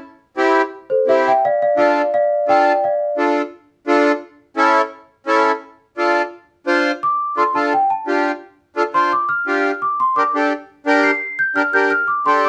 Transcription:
0.37 accordion C4 E4 G4
0.90 celesta A4 C5
1.07 accordion C4 E4 G4, celesta C5 E5
1.27 celesta E5 G5
1.45 celesta D5 F5
1.62 celesta D5 F5
1.77 accordion D4 F4 A4, celesta D5 F5
2.14 celesta D5 F5
2.47 accordion D4 F4 A4, celesta D5 G5
2.84 celesta D5 F5
3.17 accordion D4 F4 A4
3.87 accordion D4 F4 A4
4.57 accordion C#4 E4 A4
5.26 accordion C#4 E4 A4
5.97 accordion D4 F4 A4
6.67 accordion D4 F4 C5
7.03 celesta D6
7.37 accordion D4 F4 A4, celesta C6
7.55 accordion D4 F4 A4, celesta A5
7.74 celesta G5
7.90 celesta A5
8.07 accordion D4 F4 G4
8.76 accordion D4 F4 A4
8.94 accordion D4 F4 C5, celesta C6
9.13 celesta D6
9.29 celesta F6
9.47 accordion D4 F4 G4
9.82 celesta D6
10.00 celesta C6
10.16 accordion D4 G4 A#4, celesta D6
10.35 accordion D4 G4 A4
10.86 accordion D4 G4 A#4
11.04 celesta C7
11.39 celesta G6
11.56 accordion D4 G4 A#4, celesta F6
11.73 accordion D4 G4 A#4, celesta G6
11.90 celesta F6
12.08 celesta D6
12.26 accordion D4 G4 A4, celesta C6
12.45 celesta D6

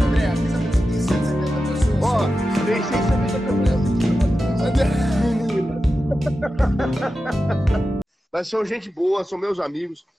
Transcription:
Already playing: analog synth pad A3 A#3 D4
0.00 fretless electric bass A1, tine electric piano A#3 D4 A4 C5, shaker
0.16 kick, shaker
0.35 closed hi-hat, shaker
0.55 snare, shaker
0.72 fretless electric bass A#1, kick, closed hi-hat, shaker
0.92 shaker
1.08 fretless electric bass D2, analog synth pad D3 C4 D#4 F#4, tine electric piano F#3 D4 D#4, finger snap, snare, closed hi-hat, shaker
1.12 tine electric piano C5
1.28 shaker
1.47 closed hi-hat
1.65 shaker
1.82 fretless electric bass G1, analog synth pad G3 A#3 F4 A4, kick, closed hi-hat, shaker
2.02 snare, shaker
2.19 tine electric piano G3 A#3 F4 A4, closed hi-hat
2.38 muted fretless electric bass stroke, shaker
2.55 finger snap, snare, closed hi-hat, shaker
2.75 snare, shaker
2.92 fretless electric bass A#1, tine electric piano G3 A#3 F4 A4, closed hi-hat, shaker
3.09 kick, shaker
3.28 closed hi-hat, shaker
3.48 fretless electric bass G2, shaker
3.66 fretless electric bass G1, kick, closed hi-hat, shaker
3.85 fretless electric bass A#1, shaker
4.00 tine electric piano F4 D5, finger snap, snare, closed hi-hat, shaker
4.20 fretless electric bass A1, kick, shaker
4.39 fretless electric bass A#1, tine electric piano G4 E5, closed hi-hat
4.58 tine electric piano A4 F5, shaker
4.75 fretless electric bass C2, tine electric piano E3 A#3 D4 A4, kick, closed hi-hat
4.97 cross-stick
5.12 closed hi-hat
5.30 closed hi-hat
5.49 cross-stick, closed hi-hat
5.69 muted fretless electric bass stroke
5.84 fretless electric bass D2, kick, closed hi-hat
6.22 closed hi-hat
6.59 fretless electric bass C2, kick, closed hi-hat
6.79 fretless electric bass C3, tine electric piano E4 C5
6.93 tine electric piano D5, cross-stick, closed hi-hat
7.16 tine electric piano E4 C5
7.32 fretless electric bass G1, tine electric piano G4 E5, closed hi-hat
7.52 tine electric piano D5
7.67 fretless electric bass F1, tine electric piano G3 D4 F4 A4, kick, closed hi-hat

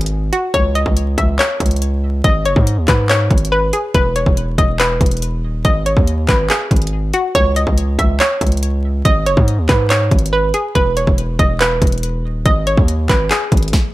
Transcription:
Already playing: 808-style bass G#1, synth pluck G#4
0.01 closed hi-hat
0.06 closed hi-hat
0.33 synth pluck F#4, closed hi-hat
0.54 808-style bass C#2, synth pluck C#5, kick, closed hi-hat
0.75 synth pluck D#5, closed hi-hat
0.86 808-style bass C#2, kick
0.97 closed hi-hat
1.18 808-style bass C#2, synth pluck E5, kick, closed hi-hat
1.39 synth pluck C#5, clap, closed hi-hat
1.60 808-style bass C#2, kick, closed hi-hat
1.66 closed hi-hat
1.71 closed hi-hat
1.76 closed hi-hat
1.82 closed hi-hat
2.24 808-style bass G#1, synth pluck D#5, kick, closed hi-hat
2.45 808-style bass F#1, synth pluck C#5, closed hi-hat
2.56 808-style bass G#2, kick
2.67 closed hi-hat
2.77 808-style bass D#2
2.88 808-style bass G#2, synth pluck B4, kick, clap, closed hi-hat
3.09 synth pluck C#5, clap, closed hi-hat
3.31 808-style bass G#1, kick, closed hi-hat
3.38 closed hi-hat
3.45 closed hi-hat
3.52 synth pluck B4
3.73 synth pluck G#4, closed hi-hat
3.94 808-style bass E1, synth pluck B4, kick, closed hi-hat
4.16 synth pluck C#5, closed hi-hat
4.26 808-style bass E1, kick
4.37 closed hi-hat
4.58 808-style bass E1, synth pluck D#5, kick, closed hi-hat
4.80 synth pluck B4, clap, closed hi-hat
5.01 808-style bass E1, kick, closed hi-hat
5.06 closed hi-hat
5.11 closed hi-hat
5.17 closed hi-hat
5.22 closed hi-hat
5.43 808-style bass D#1
5.65 808-style bass G#1, synth pluck D#5, kick, closed hi-hat
5.86 synth pluck C#5, closed hi-hat
5.97 808-style bass D#2, kick
6.07 closed hi-hat
6.28 808-style bass G#1, synth pluck B4, kick, clap, closed hi-hat
6.50 synth pluck G#4, clap, closed hi-hat
6.71 808-style bass G#1, kick, closed hi-hat
6.76 closed hi-hat
6.82 closed hi-hat
6.87 closed hi-hat
7.13 synth pluck F#4, closed hi-hat
7.35 808-style bass C#2, synth pluck C#5, kick, closed hi-hat
7.56 synth pluck D#5, closed hi-hat
7.67 808-style bass C#2, kick
7.78 closed hi-hat
7.99 808-style bass C#2, synth pluck E5, kick, closed hi-hat
8.20 synth pluck C#5, clap, closed hi-hat
8.41 808-style bass C#2, kick, closed hi-hat
8.47 closed hi-hat
8.52 closed hi-hat
8.57 closed hi-hat
8.63 closed hi-hat
9.05 808-style bass G#1, synth pluck D#5, kick, closed hi-hat
9.26 808-style bass F#1, synth pluck C#5, closed hi-hat
9.37 808-style bass G#2, kick
9.48 closed hi-hat
9.58 808-style bass D#2
9.69 808-style bass G#2, synth pluck B4, kick, clap, closed hi-hat
9.90 synth pluck C#5, clap, closed hi-hat
10.11 808-style bass G#1, kick, closed hi-hat
10.19 closed hi-hat
10.26 closed hi-hat
10.33 synth pluck B4
10.54 synth pluck G#4, closed hi-hat
10.75 808-style bass E1, synth pluck B4, kick, closed hi-hat
10.97 synth pluck C#5, closed hi-hat
11.07 808-style bass E1, kick
11.18 closed hi-hat
11.39 808-style bass E1, synth pluck D#5, kick, closed hi-hat
11.60 synth pluck B4, clap, closed hi-hat
11.82 808-style bass E1, kick, closed hi-hat
11.87 closed hi-hat
11.92 closed hi-hat
11.98 closed hi-hat
12.03 closed hi-hat
12.24 808-style bass D#1
12.46 808-style bass G#1, synth pluck D#5, kick, closed hi-hat
12.67 synth pluck C#5, closed hi-hat
12.77 808-style bass D#2, kick
12.88 closed hi-hat
13.09 808-style bass G#1, synth pluck B4, kick, clap, closed hi-hat
13.31 synth pluck G#4, clap, closed hi-hat
13.52 808-style bass G#1, kick, closed hi-hat
13.57 closed hi-hat
13.63 closed hi-hat
13.68 closed hi-hat
13.73 kick, snare

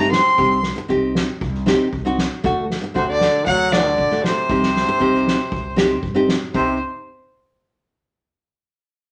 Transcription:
Already playing: upright bass G2, trombone A3
0.00 nylon-string guitar C4 D#4 G4, violin A#5, snare
0.11 trombone C4, violin C6, snare
0.37 upright bass C2, nylon-string guitar C4 D#4 G4, kick
0.63 snare
0.76 muted nylon-string guitar stroke
0.88 upright bass C2, nylon-string guitar C4 D#4 G4, kick
1.15 snare
1.41 upright bass C2, kick
1.54 snare
1.66 nylon-string guitar C4 D#4 G4, snare
1.93 upright bass C2, kick
2.05 nylon-string guitar C4 D#4 F#4
2.18 snare
2.44 upright bass D2, nylon-string guitar A3 D4 F#4, kick
2.70 snare
2.82 muted nylon-string guitar stroke
2.94 upright bass D2, trombone C3, nylon-string guitar A3 D4 F#4, violin C5, kick
3.09 trombone D3, violin D5
3.21 snare
3.46 upright bass D2, trombone F#3, violin F#5, kick
3.71 trombone D3, nylon-string guitar A3 D4 F#4, violin D5, snare
3.98 upright bass A1, kick
4.11 nylon-string guitar A3 D4 F#4, snare
4.24 trombone C3, violin C5, snare
4.49 upright bass C2, nylon-string guitar C4 D#4 G4, kick
4.63 snare
4.76 snare
4.87 muted nylon-string guitar stroke
5.00 upright bass C2, nylon-string guitar C4 D#4 G4, kick
5.15 snare
5.27 snare
5.52 upright bass C2, kick
5.76 nylon-string guitar C4 D#4 G4, snare
6.03 upright bass G2, kick
6.14 nylon-string guitar C4 D#4 G4
6.28 snare
6.53 upright bass C2, trombone C3, nylon-string guitar C4 D#4 G4, violin C5, kick, crash

